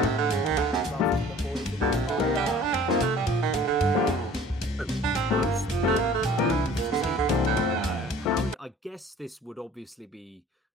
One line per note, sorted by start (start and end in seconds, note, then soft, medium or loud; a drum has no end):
0.03 0.30 A2 medium
0.03 0.18 C3 medium
0.03 kick soft
0.03 ride medium
0.18 0.33 D3 loud
0.30 0.39 G2 medium
0.30 0.47 C#3 medium
0.30 kick soft
0.30 hi-hat pedal medium
0.30 ride medium
0.39 0.48 D#2 medium
0.45 0.56 C2 medium
0.45 0.60 D#3 loud
0.45 ride soft
0.57 0.83 D2 medium
0.57 0.73 D3 medium
0.57 kick soft
0.57 ride medium
0.73 0.80 F#2 medium
0.73 snare soft
0.84 1.11 D#2 medium
0.84 hi-hat pedal medium
0.99 1.10 G3 medium
0.99 1.10 A#3 medium
0.99 1.11 D4 medium
0.99 1.11 F4 medium
0.99 1.11 A4 medium
0.99 mid tom medium
1.11 1.26 A#1 medium
1.11 kick medium
1.11 crash medium
1.28 muted upright bass stroke soft
1.38 1.65 D2 medium
1.38 kick soft
1.38 hi-hat pedal soft
1.38 ride medium
1.55 snare soft
1.65 1.91 G1 medium
1.65 kick soft
1.65 ride medium
1.81 1.96 B2 medium
1.81 1.91 G3 medium
1.81 1.92 A#3 medium
1.81 1.92 D4 medium
1.81 1.92 F4 medium
1.81 1.92 A4 medium
1.81 kick medium
1.92 2.07 A#1 medium
1.92 2.08 C3 medium
1.92 kick soft
1.92 hi-hat pedal medium
1.92 ride medium
2.08 2.22 D3 medium
2.08 muted upright bass stroke soft
2.08 ride soft
2.18 2.45 C2 medium
2.18 2.36 D#3 medium
2.18 2.33 G3 medium
2.18 2.33 A#3 medium
2.18 2.34 C4 medium
2.18 2.34 D#4 medium
2.18 2.34 A#4 medium
2.18 kick soft
2.18 ride medium
2.35 2.49 G3 medium
2.35 ride soft
2.46 2.61 D#2 medium
2.46 2.64 A#3 medium
2.46 kick soft
2.46 hi-hat pedal medium
2.46 ride medium
2.62 2.75 D4 loud
2.62 muted upright bass stroke soft
2.73 2.99 F2 medium
2.73 2.90 C4 medium
2.73 kick soft
2.73 ride medium
2.88 2.99 F3 medium
2.88 2.99 A3 medium
2.88 3.04 A#3 loud
2.88 2.99 C4 medium
2.88 3.00 D#4 medium
2.88 3.00 F4 medium
2.88 snare medium
3.00 3.26 C3 medium
3.00 3.16 A3 medium
3.00 kick soft
3.00 hi-hat pedal medium
3.00 ride medium
3.16 3.29 G3 medium
3.27 3.53 A#2 medium
3.27 3.42 F3 medium
3.27 kick soft
3.27 ride medium
3.43 3.56 D#3 medium
3.53 3.68 A2 medium
3.53 3.67 D3 medium
3.53 kick soft
3.53 hi-hat pedal medium
3.53 ride medium
3.67 4.30 D3 medium
3.67 muted upright bass stroke soft
3.80 3.95 G2 medium
3.80 kick soft
3.80 ride medium
3.95 4.06 F3 medium
3.95 4.06 G3 medium
3.95 4.06 A#3 medium
3.95 4.07 D4 medium
3.95 4.07 G4 medium
3.95 muted upright bass stroke soft
4.07 4.33 F2 medium
4.07 kick soft
4.07 hi-hat pedal medium
4.07 ride medium
4.33 4.49 D2 medium
4.33 kick soft
4.33 snare soft
4.33 ride medium
4.50 muted upright bass stroke soft
4.50 kick medium
4.61 4.87 C#2 medium
4.61 hi-hat pedal soft
4.61 ride medium
4.87 5.14 C2 medium
4.87 kick soft
4.87 snare soft
4.87 ride medium
5.04 5.17 D4 loud
5.04 kick medium
5.15 5.41 A1 medium
5.15 5.30 C4 medium
5.15 kick soft
5.15 hi-hat pedal medium
5.15 ride medium
5.30 5.41 G3 medium
5.30 5.44 A3 medium
5.30 5.41 A#3 medium
5.30 5.41 C4 medium
5.30 5.42 F4 medium
5.30 5.42 A4 medium
5.42 5.67 G1 medium
5.42 5.58 A#3 medium
5.42 kick soft
5.42 ride medium
5.59 5.72 D3 medium
5.68 5.94 F1 medium
5.68 5.86 F3 medium
5.68 kick soft
5.68 hi-hat pedal medium
5.68 ride medium
5.83 5.94 G3 medium
5.83 5.94 A#3 medium
5.83 5.95 C4 medium
5.83 5.95 F4 medium
5.83 5.95 A4 medium
5.87 6.00 A3 loud
5.95 6.21 A1 medium
5.95 6.13 A#3 loud
5.95 kick soft
5.95 ride medium
6.14 6.27 A3 medium
6.22 6.49 A#1 medium
6.22 6.40 G3 medium
6.22 kick soft
6.22 hi-hat pedal medium
6.22 ride medium
6.38 6.48 E3 medium
6.38 6.52 F3 loud
6.38 6.49 A#3 medium
6.38 6.49 C4 medium
6.38 6.49 D4 medium
6.38 6.49 A#4 medium
6.38 ride soft
6.49 6.76 C2 medium
6.49 6.66 E3 medium
6.49 kick soft
6.49 ride medium
6.65 6.79 G2 soft
6.65 kick medium
6.65 ride soft
6.76 7.02 D2 medium
6.76 6.91 A#2 medium
6.76 hi-hat pedal medium
6.76 ride medium
6.92 7.04 D3 medium
6.92 snare soft
7.03 7.29 E2 medium
7.03 7.18 E3 medium
7.03 kick soft
7.03 ride medium
7.18 7.31 D3 medium
7.18 kick medium
7.29 7.55 C2 medium
7.29 7.46 C3 medium
7.29 7.57 E3 medium
7.29 7.57 A#3 medium
7.29 7.56 C4 medium
7.29 7.57 D4 medium
7.29 7.56 A4 medium
7.29 hi-hat pedal medium
7.29 ride medium
7.45 8.07 A2 medium
7.45 ride soft
7.56 7.83 F2 medium
7.56 7.71 F3 medium
7.56 7.71 A3 medium
7.56 7.71 C4 medium
7.56 7.71 E4 medium
7.56 7.72 A4 medium
7.56 kick soft
7.56 ride medium
7.83 8.09 E2 medium
7.83 kick soft
7.83 hi-hat pedal medium
7.83 ride medium
8.10 8.36 D2 medium
8.10 kick soft
8.10 ride medium
8.25 8.36 F3 medium
8.25 8.36 A3 medium
8.25 8.37 C4 medium
8.25 8.37 E4 medium
8.25 8.37 A4 medium
8.37 8.52 C2 medium
8.37 kick soft
8.37 hi-hat pedal medium
8.37 ride medium